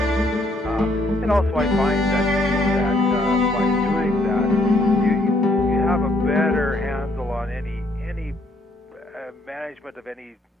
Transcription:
0.00 0.26 C2 medium
0.00 0.17 A3 loud
0.00 1.25 D4 loud
0.00 0.02 E4 medium
0.00 0.17 E4 medium
0.17 0.31 A3 medium
0.32 0.47 A3 medium
0.64 1.27 A1 medium
0.64 0.78 E4 medium
0.79 0.93 A3 loud
0.94 1.09 E4 medium
1.09 1.23 A3 medium
1.25 1.48 D2 medium
1.25 1.40 A3 medium
1.55 2.89 G1 loud
1.55 1.71 B3 medium
1.55 2.82 D4 loud
1.71 1.86 G3 loud
1.86 2.01 B3 medium
2.02 2.16 G3 medium
2.18 2.33 G3 medium
2.48 2.63 B3 medium
2.64 2.79 G3 loud
2.80 2.95 B3 medium
2.80 4.05 B3 loud
2.96 3.09 G3 medium
3.11 5.20 D1 loud
3.11 3.26 G3 medium
3.42 3.57 B3 medium
3.57 3.72 G3 loud
3.72 3.87 B3 medium
3.89 4.02 G3 medium
4.03 4.18 G3 medium
4.03 5.89 A3 loud
4.35 4.50 B3 medium
4.50 4.65 G3 loud
4.65 4.80 B3 medium
4.80 4.94 G3 medium
4.96 5.11 G3 medium
5.27 5.42 B3 medium
5.43 5.58 G3 loud
5.58 6.28 A1 loud
5.58 5.73 B3 medium
5.74 5.88 G3 medium
5.89 6.04 G3 medium
6.20 6.35 B3 medium
6.36 6.50 G3 loud
6.51 8.33 A1 medium
6.51 6.80 A3 medium

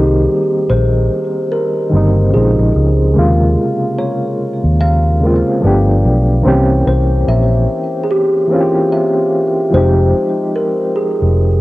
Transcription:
0.00 0.26 C2 loud
0.00 1.12 D#3 medium
0.00 1.12 G3 medium
0.00 1.13 A#3 medium
0.00 1.14 C4 medium
0.00 1.15 D#4 medium
0.00 0.72 G4 medium
0.70 1.08 A#1 medium
0.70 1.54 C5 loud
1.52 2.36 A#4 medium
1.90 2.31 G1 medium
1.90 2.24 D#3 medium
1.90 2.25 G3 medium
1.90 2.26 A#3 medium
1.95 2.26 C4 medium
1.95 2.27 D#4 medium
2.31 2.57 A#1 medium
2.31 2.98 C#3 medium
2.31 2.99 F3 medium
2.31 3.00 G#3 medium
2.31 2.95 G#4 medium
2.36 3.01 C4 medium
2.36 3.02 D#4 medium
2.59 2.74 A#1 medium
2.76 3.14 C#2 medium
3.12 4.40 C#3 medium
3.12 4.41 G#3 medium
3.12 4.42 A#3 medium
3.17 3.55 D#2 medium
3.17 4.42 C3 medium
3.17 4.43 F4 medium
3.98 4.83 C#5 medium
4.64 5.42 D#2 medium
4.81 5.99 F5 medium
5.20 5.62 C#3 medium
5.20 5.63 G#3 medium
5.20 5.63 A#3 medium
5.25 5.64 C4 medium
5.25 5.65 F4 medium
5.60 6.02 G1 loud
5.60 6.30 F3 medium
5.60 6.30 A3 medium
5.60 6.31 B3 medium
5.65 6.32 D4 medium
5.65 6.33 G4 medium
6.05 6.43 B1 loud
6.42 6.51 D#3 medium
6.42 7.70 A#3 medium
6.42 7.70 C4 medium
6.46 6.84 C2 loud
6.46 7.72 E3 medium
6.46 7.71 C#4 medium
6.46 7.72 G4 loud
6.87 7.25 C2 medium
6.87 7.25 C5 medium
7.28 7.66 A#1 loud
7.28 8.06 E5 medium
8.03 8.09 G#4 medium
8.11 8.88 G4 medium
8.47 9.45 E3 medium
8.47 9.46 A#3 medium
8.47 9.47 C4 medium
8.52 9.47 C#4 medium
8.52 8.59 F4 medium
8.61 9.51 G4 medium
8.92 9.76 E5 medium
9.70 10.12 F1 loud
9.70 10.98 F3 medium
9.70 10.99 G#3 medium
9.70 10.99 C4 medium
9.70 10.58 C5 loud
9.75 11.00 D#4 medium
9.75 11.01 G4 medium
10.56 10.98 A#4 medium
10.96 11.60 G#4 medium
11.22 11.60 F1 medium

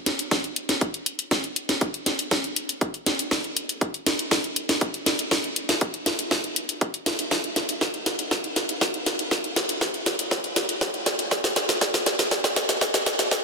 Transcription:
0.06 snare soft
0.06 closed hi-hat loud
0.19 closed hi-hat medium
0.31 kick loud
0.31 snare soft
0.31 closed hi-hat medium
0.44 closed hi-hat soft
0.56 closed hi-hat medium
0.69 snare soft
0.69 closed hi-hat medium
0.81 kick loud
0.81 closed hi-hat medium
0.94 closed hi-hat soft
1.06 closed hi-hat loud
1.19 closed hi-hat medium
1.31 kick loud
1.31 snare soft
1.31 closed hi-hat medium
1.44 closed hi-hat soft
1.56 closed hi-hat loud
1.69 snare soft
1.69 closed hi-hat medium
1.81 kick loud
1.81 closed hi-hat medium
1.94 closed hi-hat soft
2.06 snare medium
2.06 closed hi-hat loud
2.19 closed hi-hat medium
2.31 kick loud
2.31 snare medium
2.31 closed hi-hat medium
2.44 closed hi-hat soft
2.56 closed hi-hat loud
2.69 closed hi-hat medium
2.81 kick loud
2.81 closed hi-hat medium
2.94 closed hi-hat soft
3.06 snare medium
3.06 closed hi-hat loud
3.19 closed hi-hat medium
3.31 kick loud
3.31 snare medium
3.31 closed hi-hat medium
3.44 closed hi-hat soft
3.57 closed hi-hat loud
3.69 closed hi-hat medium
3.81 kick loud
3.81 closed hi-hat medium
3.94 closed hi-hat soft
4.06 snare medium
4.06 closed hi-hat loud
4.19 closed hi-hat medium
4.31 kick loud
4.31 snare medium
4.31 closed hi-hat medium
4.44 closed hi-hat soft
4.56 closed hi-hat loud
4.69 snare medium
4.69 closed hi-hat medium
4.81 kick loud
4.81 closed hi-hat medium
4.94 closed hi-hat soft
5.06 snare medium
5.06 closed hi-hat loud
5.19 closed hi-hat medium
5.31 kick loud
5.31 snare medium
5.31 closed hi-hat medium
5.44 closed hi-hat soft
5.56 closed hi-hat loud
5.69 snare medium
5.69 closed hi-hat medium
5.81 kick loud
5.81 closed hi-hat soft
5.94 closed hi-hat soft
6.06 snare medium
6.06 closed hi-hat loud
6.19 closed hi-hat medium
6.31 kick loud
6.31 snare medium
6.31 closed hi-hat medium
6.44 closed hi-hat soft
6.56 closed hi-hat loud
6.69 closed hi-hat medium
6.81 kick loud
6.81 closed hi-hat medium
6.94 closed hi-hat soft
7.06 snare medium
7.06 closed hi-hat loud
7.19 closed hi-hat medium
7.31 kick loud
7.31 snare medium
7.31 closed hi-hat medium
7.44 closed hi-hat soft
7.56 snare medium
7.56 closed hi-hat loud
7.69 closed hi-hat medium
7.81 kick loud
7.81 snare medium
7.81 closed hi-hat medium
7.94 closed hi-hat soft
8.06 snare medium
8.06 closed hi-hat loud
8.19 closed hi-hat medium
8.31 kick loud
8.31 snare medium
8.31 closed hi-hat soft
8.44 closed hi-hat soft
8.56 snare medium
8.56 closed hi-hat loud
8.69 closed hi-hat medium
8.81 kick loud
8.81 snare medium
8.81 closed hi-hat medium
8.94 closed hi-hat soft
9.06 snare medium
9.06 closed hi-hat loud
9.19 closed hi-hat medium
9.31 kick loud
9.31 snare medium
9.31 closed hi-hat medium
9.44 closed hi-hat soft
9.56 snare medium
9.56 closed hi-hat loud
9.69 closed hi-hat medium
9.81 kick loud
9.81 snare medium
9.81 closed hi-hat medium
9.94 closed hi-hat soft
10.06 snare medium
10.06 closed hi-hat loud
10.19 closed hi-hat medium
10.31 kick loud
10.31 snare medium
10.31 closed hi-hat medium
10.44 closed hi-hat soft
10.56 snare medium
10.56 closed hi-hat loud
10.69 closed hi-hat medium
10.81 kick loud
10.81 snare medium
10.81 closed hi-hat medium
10.94 closed hi-hat soft
11.06 snare medium
11.06 closed hi-hat loud
11.19 closed hi-hat medium
11.31 kick loud
11.31 snare medium
11.31 closed hi-hat medium
11.44 snare medium
11.44 closed hi-hat soft
11.56 snare medium
11.56 closed hi-hat loud
11.69 snare medium
11.69 closed hi-hat medium
11.81 kick loud
11.81 snare medium
11.81 closed hi-hat medium
11.94 snare medium
11.94 closed hi-hat soft
12.06 snare medium
12.06 closed hi-hat loud
12.19 snare medium
12.19 closed hi-hat medium
12.31 kick loud
12.31 snare medium
12.31 closed hi-hat medium
12.44 snare medium
12.44 closed hi-hat soft
12.56 snare loud
12.56 closed hi-hat loud
12.69 snare medium
12.69 closed hi-hat medium
12.81 kick loud
12.81 snare loud
12.81 closed hi-hat medium
12.94 snare medium
12.94 closed hi-hat soft
13.06 snare loud
13.06 closed hi-hat loud
13.19 snare medium
13.19 closed hi-hat medium
13.31 kick loud
13.31 snare loud
13.31 closed hi-hat medium

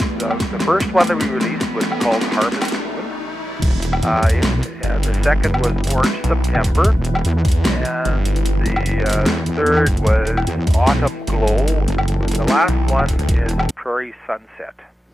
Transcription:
0.00 3.58 E2 medium
0.00 3.58 E3 medium
0.00 3.58 G3 medium
0.00 0.32 A3 loud
0.00 0.37 B3 medium
0.00 riser medium
0.20 closed hi-hat medium
0.31 low woodblock medium
0.40 0.77 G3 loud
0.40 3.59 A3 medium
0.40 kick loud
0.40 snare medium
0.40 closed hi-hat medium
0.60 snare medium
0.60 closed hi-hat medium
0.80 1.53 A3 loud
0.80 kick loud
0.80 snare medium
0.80 closed hi-hat medium
1.01 snare medium
1.01 closed hi-hat medium
1.01 low woodblock medium
1.04 closed hi-hat medium
1.07 closed hi-hat medium
1.21 kick loud
1.21 snare medium
1.21 closed hi-hat medium
1.41 snare medium
1.41 closed hi-hat medium
1.61 2.82 B3 loud
1.61 kick medium
1.61 snare medium
1.61 closed hi-hat medium
1.81 snare medium
1.81 closed hi-hat medium
1.92 low woodblock medium
2.01 kick loud
2.01 snare medium
2.01 closed hi-hat medium
2.12 snare medium
2.21 snare medium
2.21 closed hi-hat medium
2.32 snare medium
2.41 kick loud
2.41 snare loud
2.41 closed hi-hat medium
2.52 snare medium
2.62 snare loud
2.62 closed hi-hat medium
2.62 low woodblock medium
2.65 closed hi-hat medium
2.68 snare medium
2.68 closed hi-hat medium
3.62 4.01 E1 loud
3.62 13.71 E3 medium
3.62 13.71 E4 medium
3.62 10.05 B4 medium
3.62 13.71 G5 medium
3.62 kick loud
3.62 closed hi-hat medium
3.62 crash loud
3.82 closed hi-hat medium
3.93 low woodblock medium
4.03 4.21 E2 loud
4.03 closed hi-hat medium
4.23 4.41 E2 loud
4.23 kick loud
4.23 closed hi-hat medium
4.26 closed hi-hat medium
4.29 closed hi-hat medium
4.43 4.61 B1 loud
4.43 snare loud
4.43 closed hi-hat medium
4.63 closed hi-hat medium
4.83 5.42 G1 loud
4.83 closed hi-hat medium
5.03 closed hi-hat medium
5.14 closed hi-hat soft
5.23 closed hi-hat medium
5.43 6.02 F#1 loud
5.43 closed hi-hat medium
5.54 low woodblock medium
5.64 closed hi-hat medium
5.84 closed hi-hat medium
5.87 closed hi-hat medium
5.90 closed hi-hat medium
6.04 snare loud
6.04 closed hi-hat medium
6.24 6.53 B1 medium
6.24 closed hi-hat medium
6.44 closed hi-hat medium
6.55 6.73 E1 loud
6.55 low woodblock medium
6.64 kick medium
6.64 closed hi-hat medium
6.75 6.83 D2 loud
6.75 closed hi-hat soft
6.84 7.23 E1 loud
6.84 kick loud
6.84 closed hi-hat medium
7.05 closed hi-hat medium
7.15 low woodblock medium
7.25 7.43 E2 loud
7.25 closed hi-hat medium
7.45 7.63 E2 loud
7.45 kick loud
7.45 closed hi-hat medium
7.48 closed hi-hat medium
7.52 closed hi-hat medium
7.65 7.84 B1 loud
7.65 snare loud
7.65 closed hi-hat medium
7.85 closed hi-hat medium
8.05 8.64 G1 loud
8.05 closed hi-hat medium
8.25 closed hi-hat medium
8.36 closed hi-hat soft
8.46 closed hi-hat medium
8.66 9.25 F#1 loud
8.66 closed hi-hat medium
8.76 low woodblock medium
8.86 closed hi-hat medium
9.06 closed hi-hat soft
9.10 closed hi-hat medium
9.13 closed hi-hat medium
9.26 9.85 E2 loud
9.26 snare loud
9.26 closed hi-hat medium
9.46 closed hi-hat medium
9.66 closed hi-hat medium
9.77 low woodblock medium
9.86 10.05 F#1 loud
9.86 kick medium
9.86 closed hi-hat medium
9.97 closed hi-hat soft
10.07 10.45 E1 loud
10.07 13.71 A4 medium
10.07 kick loud
10.07 closed hi-hat medium
10.27 closed hi-hat soft
10.37 low woodblock medium
10.47 10.66 E2 loud
10.47 closed hi-hat medium
10.67 10.86 E2 loud
10.67 kick loud
10.67 closed hi-hat soft
10.71 closed hi-hat medium
10.74 closed hi-hat medium
10.87 11.06 B1 loud
10.87 snare loud
10.87 closed hi-hat medium
11.07 closed hi-hat medium
11.27 11.86 G1 loud
11.27 closed hi-hat medium
11.48 closed hi-hat medium
11.58 closed hi-hat soft
11.68 closed hi-hat medium
11.88 12.47 F#1 loud
11.88 closed hi-hat medium
11.98 low woodblock medium
12.08 closed hi-hat medium
12.28 closed hi-hat soft
12.32 closed hi-hat medium
12.35 closed hi-hat medium
12.48 snare loud
12.48 closed hi-hat medium
12.68 12.97 B1 loud
12.68 closed hi-hat soft
12.88 closed hi-hat medium
12.99 13.17 E1 loud
12.99 low woodblock medium
13.09 kick medium
13.09 closed hi-hat medium
13.19 13.27 D2 loud
13.19 closed hi-hat soft
13.29 13.67 E1 loud
13.29 kick loud
13.29 closed hi-hat medium
13.49 closed hi-hat medium
13.59 low woodblock medium

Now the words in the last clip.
the, the first one that we released was called Harvest Moon. Uh, the second was Orange September, and the uh, the third was Autumn Glow, and the last one is Prairie Sunset.